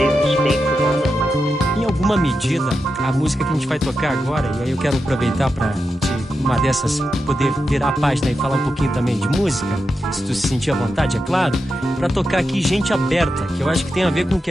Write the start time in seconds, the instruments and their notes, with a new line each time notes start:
Already playing: fingered electric bass D2, french horn section F3 C4 E4 A4, clean electric guitar F4 G4, alto saxophone D5, string section D5 D6
0.10 closed hi-hat
0.22 fingered electric bass D3, alto saxophone C5, muted clean electric guitar stroke, open hi-hat
0.37 fingered electric bass D3, clean electric guitar F4 G4 C5, closed hi-hat
0.49 fingered electric bass D2, muted clean electric guitar stroke, kick, snare, closed hi-hat, tambourine
0.65 clean electric guitar F4 G4 C5, closed hi-hat
0.78 fingered electric bass D3, clean electric guitar F4 G4 C5, open hi-hat
0.92 muted clean electric guitar stroke, closed hi-hat
1.05 fingered electric bass A1, string section C5 C6, muted clean electric guitar stroke, kick, snare
1.20 clean electric guitar F4 G4 C5
1.32 fingered electric bass D3, muted clean electric guitar stroke
1.47 muted clean electric guitar stroke
1.60 fingered electric bass A1, clean electric guitar F4 G4 C5, kick, mid tom, tambourine
1.88 fingered electric bass A#1, muted clean electric guitar stroke, floor tom
2.03 clean electric guitar F4 G4 C5, floor tom
2.15 fingered electric bass C2, clean electric guitar F4 A#4 C5, kick, closed hi-hat
2.32 closed hi-hat
2.43 fingered electric bass C3, muted clean electric guitar stroke, open hi-hat
2.58 clean electric guitar F4 A#4 D5, closed hi-hat
2.71 fingered electric bass C2, kick, snare, closed hi-hat, tambourine
2.85 clean electric guitar F4 A#4 C5, closed hi-hat
2.97 fingered electric bass C3, clean electric guitar F4 A#4 C5, open hi-hat
3.12 fingered electric bass C3, muted clean electric guitar stroke, closed hi-hat
3.26 fingered electric bass C2, muted clean electric guitar stroke, kick, closed hi-hat
3.40 clean electric guitar F4 A#4 C5, closed hi-hat
3.53 fingered electric bass C3, muted clean electric guitar stroke, open hi-hat
3.67 muted clean electric guitar stroke, closed hi-hat
3.81 fingered electric bass C2, muted clean electric guitar stroke, kick, snare, closed hi-hat, tambourine
3.96 clean electric guitar F4 A#4 C5, closed hi-hat
4.08 fingered electric bass C3, clean electric guitar F4 A#4 C5, open hi-hat
4.26 closed hi-hat
4.35 fingered electric bass F1, clean electric guitar A3 D4 G4, kick, closed hi-hat
4.53 closed hi-hat
4.63 fingered electric bass F2, muted clean electric guitar stroke, open hi-hat
4.78 clean electric guitar A3 D4 A4, closed hi-hat
4.90 fingered electric bass F1, muted clean electric guitar stroke, kick, snare, closed hi-hat, tambourine
5.05 clean electric guitar A3 D4 G4, closed hi-hat
5.18 fingered electric bass F2, clean electric guitar A3 D4 G4, open hi-hat
5.34 fingered electric bass F2, muted clean electric guitar stroke, closed hi-hat
5.46 fingered electric bass F1, muted clean electric guitar stroke, kick, closed hi-hat
5.60 clean electric guitar A3 D4 G4, closed hi-hat
5.74 fingered electric bass F2, muted clean electric guitar stroke, open hi-hat
5.89 muted clean electric guitar stroke, closed hi-hat
6.02 fingered electric bass F1, clean electric guitar A3 D4 G4, kick, snare, closed hi-hat, tambourine
6.18 closed hi-hat
6.30 fingered electric bass D2, muted clean electric guitar stroke, open hi-hat
6.44 clean electric guitar F4 G4 C5, closed hi-hat
6.56 clean electric guitar F4 G4 C5, kick, closed hi-hat
6.73 closed hi-hat
6.85 fingered electric bass D3, muted clean electric guitar stroke, open hi-hat
6.99 clean electric guitar F4 G4 D5, closed hi-hat
7.13 fingered electric bass D2, muted clean electric guitar stroke, kick, snare, closed hi-hat, tambourine
7.28 clean electric guitar F4 G4 C5, closed hi-hat
7.41 fingered electric bass D3, clean electric guitar F4 G4 C5, open hi-hat
7.55 fingered electric bass D3, muted clean electric guitar stroke, closed hi-hat
7.68 fingered electric bass D2, muted clean electric guitar stroke, kick, closed hi-hat
7.82 clean electric guitar F4 G4 C5, closed hi-hat
7.96 fingered electric bass D3, muted clean electric guitar stroke, open hi-hat
8.11 muted clean electric guitar stroke, closed hi-hat
8.23 fingered electric bass D2, muted clean electric guitar stroke, kick, snare, closed hi-hat, tambourine
8.38 clean electric guitar F4 G4 C5, closed hi-hat
8.50 fingered electric bass D3, clean electric guitar F4 G4 C5, open hi-hat
8.66 muted clean electric guitar stroke, closed hi-hat
8.79 fingered electric bass G1, clean electric guitar A#3 F4 A4, kick, closed hi-hat
8.94 closed hi-hat
9.06 fingered electric bass G2, muted clean electric guitar stroke, open hi-hat
9.21 clean electric guitar A#3 F4 A#4, closed hi-hat
9.33 fingered electric bass G1, kick, snare, closed hi-hat, tambourine
9.49 clean electric guitar A#3 F4 A4, closed hi-hat
9.61 fingered electric bass G2, clean electric guitar A#3 F4 A4, open hi-hat
9.76 fingered electric bass G2, muted clean electric guitar stroke, closed hi-hat
9.88 fingered electric bass G1, muted clean electric guitar stroke, kick, closed hi-hat
10.03 clean electric guitar A#3 F4 A4, closed hi-hat
10.17 fingered electric bass G2, muted clean electric guitar stroke, open hi-hat
10.32 muted clean electric guitar stroke, closed hi-hat
10.44 fingered electric bass G1, kick, snare, closed hi-hat, tambourine
10.59 muted clean electric guitar stroke, closed hi-hat
10.71 fingered electric bass G2, clean electric guitar A#3 F4 A4, open hi-hat
10.86 muted clean electric guitar stroke, closed hi-hat
10.99 fingered electric bass C2, clean electric guitar C4 F4 A#4, kick, closed hi-hat
11.15 closed hi-hat
11.27 fingered electric bass C3, muted clean electric guitar stroke, open hi-hat
11.41 clean electric guitar C4 F4 C5, closed hi-hat
11.53 fingered electric bass C2, muted clean electric guitar stroke, kick, snare, closed hi-hat, tambourine
11.69 clean electric guitar C4 F4 A#4, closed hi-hat
11.82 fingered electric bass C3, clean electric guitar C4 F4 A#4, open hi-hat
11.96 fingered electric bass C3, muted clean electric guitar stroke, closed hi-hat
12.10 fingered electric bass C2, muted clean electric guitar stroke, kick, closed hi-hat
12.24 clean electric guitar C4 F4 A#4, closed hi-hat
12.38 fingered electric bass C3, muted clean electric guitar stroke, open hi-hat
12.52 muted clean electric guitar stroke, closed hi-hat
12.64 fingered electric bass C2, muted clean electric guitar stroke, kick, snare, closed hi-hat, tambourine
12.80 clean electric guitar C4 F4 A#4, closed hi-hat
12.93 fingered electric bass C3, clean electric guitar C4 F4 A#4, open hi-hat
13.08 muted clean electric guitar stroke, closed hi-hat
13.20 fingered electric bass F1, clean electric guitar D4 G4 A4, kick, closed hi-hat
13.36 closed hi-hat
13.48 fingered electric bass F2, muted clean electric guitar stroke, open hi-hat
13.63 clean electric guitar D4 G4 C5, closed hi-hat
13.74 fingered electric bass F1, kick, snare, closed hi-hat, tambourine
13.91 clean electric guitar D4 G4 A4, closed hi-hat
14.04 fingered electric bass F2, clean electric guitar D4 G4 A4, open hi-hat
14.18 fingered electric bass F2, muted clean electric guitar stroke, closed hi-hat
14.31 fingered electric bass F1, muted clean electric guitar stroke, kick, closed hi-hat